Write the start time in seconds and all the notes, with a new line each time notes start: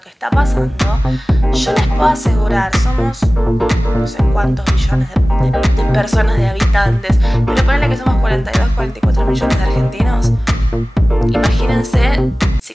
0.32 C2 A#3 C4 D#4 G4, kick
0.57 C3
0.70 C2
0.80 C2, kick, clap
1.05 C3
1.29 C2, kick
1.42 A#3 C4 D#4 G4
1.53 C3
1.66 C2 A#3 C4 D#4 G4
1.77 C2, kick, clap
1.90 A#3 C4 D#4 G4
2.01 C3
2.25 A#1 A#3 D4 F4 A4, kick
2.50 A#2
2.63 A#1
2.74 A#1, kick, clap
2.98 A#2
3.22 A#1, kick
3.36 A#3 D4 F4 A4
3.47 A#2
3.60 A#1 A#3 D4 F4 A4
3.70 A#1, kick, clap
3.84 A#3 D4 F4 A4
3.95 A#2
4.19 C2 A#3 C4 D#4 G4, kick
4.44 C3
4.57 C2
4.68 C2, kick, clap
4.92 C3
5.16 C2, kick
5.29 A#3 C4 D#4 G4
5.40 C3
5.53 C2 A#3 C4 D#4 G4
5.64 C2, kick, clap
5.77 A#3 C4 D#4 G4
5.89 C3
6.12 A#1 A#3 D4 F4 A4, kick
6.37 A#2
6.51 A#1
6.61 A#1, kick, clap
6.86 A#2
7.10 A#1, kick
7.22 A#3 D4 F4 A4
7.34 A#2
7.47 A#1 A#3 D4 F4 A4
7.58 A#1, kick, clap
7.71 A#3 D4 F4 A4
7.83 A#2
8.06 C2 A#3 C4 D#4 G4, kick
8.31 C3
8.44 C2
8.54 C2, kick, clap
8.79 C3
9.03 C2, kick
9.16 A#3 C4 D#4 G4
9.28 C3
9.41 C2 A#3 C4 D#4 G4
9.51 C2, kick, clap
9.64 A#3 C4 D#4 G4
9.76 C3
10.00 A#1 A#3 D4 F4 A4, kick
10.24 A#2
10.38 A#1
10.48 A#1, kick, clap
10.72 A#2
10.97 A#1, kick
11.10 A#3 D4 F4 A4
11.21 A#2
11.34 A#1 A#3 D4 F4 A4
11.45 A#1, kick, clap
11.58 A#3 D4 F4 A4
11.69 A#2
11.93 C2 A#3 C4 D#4 G4, kick
12.18 C3
12.31 C2
12.41 C2, kick, clap